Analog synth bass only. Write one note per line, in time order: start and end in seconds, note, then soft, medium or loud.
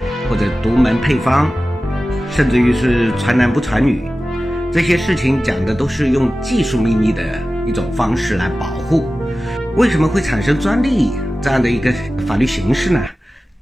0.25 0.44 F1 loud
0.51 0.71 F1 medium
0.77 0.87 F1 medium
1.03 1.13 F1 medium
1.30 1.50 F2 medium
1.56 1.76 F2 medium
1.82 2.02 G1 loud
2.09 2.19 G1 medium
2.35 2.55 G1 loud
2.62 2.81 G1 medium
2.88 2.98 G1 medium
3.14 3.34 G2 loud
3.40 3.50 G1 loud
3.67 3.86 G1 medium
3.93 8.11 F1 medium
8.14 10.22 A#1 medium
10.24 12.33 G1 medium
12.35 13.07 F1 medium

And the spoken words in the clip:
或者独门配方，甚至于是传男不传女，这些事情讲的都是用技术秘密的一种方式来保护。为什么会产生专利这样的一个法律形式呢？